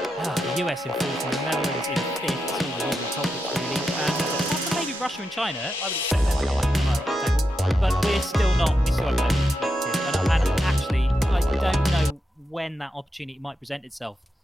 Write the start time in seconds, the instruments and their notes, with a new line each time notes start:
Already playing: wobble bass F#2, clav B3 D#4 E4 G#4, harmonica C#5, analog synth pad C#5 G#5 E6, riser
0.05 kick
0.24 closed hi-hat
0.36 wobble bass C#2, snare, closed hi-hat
0.56 closed hi-hat
0.69 kick
0.88 wobble bass B1
1.00 wobble bass C#2, clav B3 D#4 E4 G#4, kick, snare, closed hi-hat
1.20 closed hi-hat
1.32 snare
1.52 wobble bass C#2, clav B3 D#4 E4 G#4, closed hi-hat
1.64 snare, closed hi-hat
1.84 closed hi-hat
1.96 clav B3 D#4 E4 A#4, snare
2.16 kick, closed hi-hat
2.28 clav B3 D#4 E4 G#4, snare, closed hi-hat
2.48 wobble bass F#2, closed hi-hat
2.60 kick, snare
2.80 clav B3 D#4 E4 G#4, closed hi-hat
2.92 wobble bass C#2, snare, closed hi-hat
3.12 closed hi-hat
3.24 clav B3 D#4 E4 A#4, kick, snare
3.44 wobble bass B1
3.56 clav B3 D#4 E4 G#4, kick, snare, closed hi-hat
3.76 snare, closed hi-hat
3.88 wobble bass B1, snare
4.08 clav B3 D#4 E4 G#4, snare, closed hi-hat
4.16 snare, closed hi-hat
4.20 wobble bass C#2, clav B3 D#4 E4 G#4, closed hi-hat
4.26 closed hi-hat
4.30 closed hi-hat
4.39 snare, closed hi-hat
4.42 closed hi-hat
4.45 closed hi-hat
4.48 snare, closed hi-hat
4.52 closed hi-hat
4.57 closed hi-hat
4.62 closed hi-hat
4.67 closed hi-hat
4.71 clav B3 D#4 E4 G#4, kick, snare, closed hi-hat
4.84 reverse cymbal
6.11 wobble bass C#2, clav B3 D#4 E4 G#4, analog synth pad C#5 G#5 E6, kick, closed hi-hat, crash
6.31 closed hi-hat
6.43 cross-stick
6.63 fingered electric bass C#2, clav B3 D#4 E4 G#4, closed hi-hat
6.75 snare, closed hi-hat
6.95 closed hi-hat
7.06 clav B3 D#4 E4 A#4, harmonica C#4 G#4
7.27 kick, closed hi-hat
7.39 closed hi-hat
7.59 wobble bass F#2, closed hi-hat
7.71 kick, cross-stick
7.90 harmonica F#4, closed hi-hat
8.02 wobble bass C#2, harmonica F#4, snare, closed hi-hat
8.23 closed hi-hat
8.34 clav B3 D#4 E4 B4, harmonica C#4 G#4, kick
8.54 fingered electric bass B1
8.66 clav B3 D#4 E4 A#4, kick, closed hi-hat
8.86 closed hi-hat
8.98 wobble bass B1, cross-stick
9.18 clav B3 D#4 E4 G#4, closed hi-hat
9.30 fingered electric bass C#2, snare, closed hi-hat
9.50 closed hi-hat
9.62 clav B3 D#4 E4 G#4, harmonica C#5
9.82 closed hi-hat
9.94 snare, closed hi-hat
10.14 wobble bass F#2, closed hi-hat
10.26 kick
10.46 clav B3 D#4 E4 G#4, closed hi-hat
10.58 fingered electric bass C#2, snare, closed hi-hat
10.78 closed hi-hat
10.90 kick
11.10 fingered electric bass B1
11.22 wobble bass C#2, clav B3 D#4 E4 G#4, kick, cross-stick, closed hi-hat
11.42 closed hi-hat
11.54 cross-stick
11.74 fingered electric bass C#2, clav B3 D#4 E4 G#4, closed hi-hat
11.85 snare, closed hi-hat
12.05 closed hi-hat